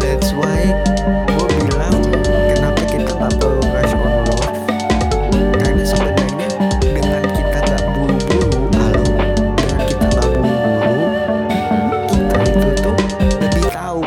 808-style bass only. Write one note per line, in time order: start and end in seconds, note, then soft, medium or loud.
0.00 0.31 A#1 loud
0.54 1.46 G1 loud
1.49 1.60 D2 loud
1.61 1.70 G2 loud
1.71 1.91 G1 loud
1.92 2.23 G1 loud
2.24 3.11 G1 loud
3.10 3.21 A1 loud
3.20 3.30 G1 loud
3.31 3.92 A#1 loud
3.95 4.39 G1 loud
4.37 4.47 A#1 loud
4.90 5.00 A#1 loud
5.01 5.10 D2 loud
5.11 5.32 G1 loud
5.32 5.55 G1 loud
5.54 5.64 A#2 loud
5.65 6.09 G1 loud
6.07 6.19 G2 loud
6.17 6.28 G1 loud
6.71 7.12 A#1 loud
7.35 8.26 G1 loud
8.30 8.41 D2 loud
8.41 8.51 G2 loud
8.52 8.72 G1 loud
8.73 9.04 G1 loud
9.05 9.92 G1 loud
9.91 10.02 A1 loud
10.00 10.11 G1 loud
10.12 10.42 A#1 loud
12.13 12.36 G1 loud
12.35 12.45 A#2 loud
12.46 12.90 G1 loud
12.88 13.00 G2 loud
12.98 13.09 G1 loud
13.52 13.69 A#1 loud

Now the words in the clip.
that's why gue bilang kenapa kita nggak perlu rush on love karena sebenarnya dengan kita nggak buru-buru halo dengan kita nggak buru-buru Mm-mm. kita itu tuh lebih tahu